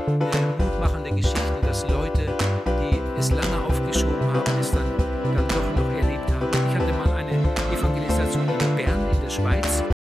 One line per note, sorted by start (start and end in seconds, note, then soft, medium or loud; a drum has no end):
0.00 0.13 D4 loud
0.00 0.13 F4 medium
0.00 0.13 A4 medium
0.00 0.13 C5 loud
0.08 0.24 D3 loud
0.08 closed hi-hat medium
0.20 0.52 D4 medium
0.20 0.52 F4 medium
0.20 0.52 A4 medium
0.20 0.52 B4 loud
0.20 closed hi-hat medium
0.33 0.50 D3 loud
0.33 snare loud
0.33 clap loud
0.46 closed hi-hat soft
0.59 0.93 G1 loud
0.59 1.11 D4 medium
0.59 1.11 F4 medium
0.59 1.11 G4 medium
0.59 1.11 B4 loud
0.59 kick loud
0.59 open hi-hat loud
0.72 closed hi-hat medium
0.85 kick loud
0.85 closed hi-hat medium
0.98 closed hi-hat medium
1.11 1.28 G2 loud
1.11 closed hi-hat medium
1.24 1.55 D4 loud
1.24 1.55 F4 medium
1.24 1.55 G4 medium
1.24 1.55 B4 loud
1.24 kick loud
1.24 closed hi-hat medium
1.36 1.54 D2 loud
1.36 snare loud
1.36 clap loud
1.50 closed hi-hat medium
1.63 1.79 G2 loud
1.63 1.83 D4 medium
1.63 1.83 F4 medium
1.63 1.83 G4 medium
1.63 1.84 B4 loud
1.63 kick medium
1.63 closed hi-hat medium
1.76 closed hi-hat medium
1.88 2.05 G1 loud
1.88 2.20 D4 medium
1.88 2.20 F4 medium
1.88 2.20 G4 medium
1.88 2.20 B4 loud
1.88 kick medium
1.88 closed hi-hat medium
2.02 closed hi-hat medium
2.15 2.31 G2 medium
2.15 kick loud
2.15 closed hi-hat medium
2.27 2.58 D4 medium
2.27 2.58 F4 medium
2.27 2.59 G4 medium
2.27 2.59 B4 loud
2.27 closed hi-hat medium
2.40 2.57 G2 loud
2.40 snare loud
2.40 clap loud
2.53 closed hi-hat soft
2.66 2.83 B1 medium
2.66 2.87 D4 loud
2.66 2.87 F4 medium
2.66 2.87 G4 medium
2.66 2.87 B4 loud
2.66 closed hi-hat medium
2.79 closed hi-hat medium
2.92 3.09 C2 loud
2.92 7.02 C3 medium
2.92 7.02 G3 medium
2.92 3.23 C4 medium
2.92 7.02 D4 medium
2.92 7.02 E4 medium
2.92 3.23 E4 medium
2.92 3.23 G4 medium
2.92 7.02 B4 medium
2.92 3.23 B4 loud
2.92 kick loud
2.92 closed hi-hat medium
3.05 closed hi-hat medium
3.18 3.35 C3 loud
3.18 closed hi-hat medium
3.30 3.62 C4 loud
3.30 3.62 E4 medium
3.30 3.62 G4 medium
3.30 3.62 B4 loud
3.30 kick medium
3.30 closed hi-hat medium
3.43 3.61 G1 medium
3.43 snare loud
3.43 clap loud
3.57 closed hi-hat medium
3.69 3.86 C3 medium
3.69 3.90 C4 medium
3.69 3.90 E4 medium
3.69 3.90 G4 medium
3.69 3.90 B4 loud
3.69 kick medium
3.69 closed hi-hat medium
3.82 closed hi-hat medium
3.95 4.12 C2 loud
3.95 4.26 C4 medium
3.95 4.26 E4 medium
3.95 4.27 G4 medium
3.95 4.27 B4 loud
3.95 closed hi-hat loud
4.08 closed hi-hat medium
4.21 4.38 C3 loud
4.21 closed hi-hat medium
4.34 4.65 C4 medium
4.34 4.65 E4 medium
4.34 4.65 G4 medium
4.34 4.66 B4 loud
4.34 closed hi-hat medium
4.47 4.64 C3 loud
4.47 snare loud
4.47 clap loud
4.60 closed hi-hat soft
4.73 4.90 B1 loud
4.73 4.94 C4 medium
4.73 4.94 E4 medium
4.73 4.94 G4 medium
4.73 4.94 B4 loud
4.73 kick loud
4.73 open hi-hat medium
4.86 closed hi-hat medium
4.99 5.16 C2 loud
4.99 5.30 C4 loud
4.99 5.30 E4 medium
4.99 5.30 G4 medium
4.99 5.30 B4 loud
4.99 kick loud
4.99 closed hi-hat loud
5.12 closed hi-hat medium
5.24 5.41 C3 loud
5.24 closed hi-hat medium
5.37 5.69 C4 medium
5.37 5.69 E4 medium
5.37 5.69 G4 medium
5.37 5.69 B4 loud
5.37 kick loud
5.37 closed hi-hat medium
5.50 5.67 G1 medium
5.50 snare loud
5.50 clap loud
5.63 closed hi-hat medium
5.76 5.93 C3 loud
5.76 5.97 C4 medium
5.76 5.97 E4 medium
5.76 5.97 G4 medium
5.76 5.97 B4 loud
5.76 6.00 E5 medium
5.76 kick medium
5.76 closed hi-hat medium
5.89 closed hi-hat medium
6.02 6.19 C2 loud
6.02 6.33 C4 medium
6.02 6.33 E4 medium
6.02 6.33 G4 medium
6.02 6.34 D5 loud
6.02 6.50 A5 medium
6.02 kick medium
6.02 closed hi-hat medium
6.15 closed hi-hat medium
6.28 6.45 C3 loud
6.28 kick loud
6.28 closed hi-hat medium
6.41 6.72 C4 medium
6.41 6.72 E4 medium
6.41 6.72 G4 medium
6.41 6.72 B4 loud
6.41 closed hi-hat medium
6.54 6.81 C3 loud
6.54 6.78 G5 medium
6.54 snare loud
6.54 clap loud
6.67 closed hi-hat medium
6.79 6.97 C#2 medium
6.79 7.00 C4 loud
6.79 7.00 E4 medium
6.79 7.01 G4 medium
6.79 7.01 B4 loud
6.79 7.04 A5 medium
6.79 open hi-hat medium
6.93 closed hi-hat medium
7.05 7.22 D2 loud
7.05 8.85 D3 medium
7.05 8.85 A3 medium
7.05 8.85 C4 medium
7.05 7.37 D4 loud
7.05 7.37 F4 medium
7.05 9.93 F4 medium
7.05 7.37 A4 medium
7.05 7.37 C5 loud
7.05 8.85 E5 medium
7.05 kick loud
7.05 closed hi-hat loud
7.19 closed hi-hat medium
7.31 7.48 D3 loud
7.31 closed hi-hat medium
7.44 7.75 D4 medium
7.44 7.76 F4 medium
7.44 7.76 A4 medium
7.44 7.76 C5 loud
7.44 kick loud
7.44 closed hi-hat medium
7.57 7.74 A1 medium
7.57 snare loud
7.57 clap loud
7.70 closed hi-hat medium
7.83 8.00 D3 loud
7.83 8.04 D4 loud
7.83 8.04 F4 medium
7.83 8.04 A4 medium
7.83 8.04 C5 loud
7.83 kick loud
7.83 closed hi-hat medium
7.96 closed hi-hat medium
8.09 8.26 D2 loud
8.09 8.40 D4 loud
8.09 8.40 F4 medium
8.09 8.40 A4 medium
8.09 8.40 C5 loud
8.09 closed hi-hat medium
8.22 closed hi-hat medium
8.35 8.52 D3 loud
8.35 closed hi-hat medium
8.48 8.79 D4 medium
8.48 8.79 F4 medium
8.48 8.79 A4 medium
8.48 8.79 B4 loud
8.48 closed hi-hat medium
8.61 8.78 D3 loud
8.61 snare medium
8.61 clap loud
8.74 closed hi-hat soft
8.86 9.20 G1 loud
8.86 9.93 G3 medium
8.86 9.38 D4 loud
8.86 9.93 D4 medium
8.86 9.39 F4 medium
8.86 9.39 G4 medium
8.86 9.93 A4 medium
8.86 9.93 B4 medium
8.86 9.39 B4 loud
8.86 kick loud
8.86 open hi-hat medium
9.00 closed hi-hat medium
9.13 kick loud
9.13 closed hi-hat loud
9.26 closed hi-hat medium
9.38 9.55 G2 loud
9.38 closed hi-hat medium
9.51 9.83 D4 loud
9.51 9.83 F4 medium
9.51 9.83 G4 medium
9.51 9.83 D5 loud
9.51 kick loud
9.51 closed hi-hat medium
9.64 9.81 D2 loud
9.64 snare loud
9.64 clap loud
9.78 closed hi-hat medium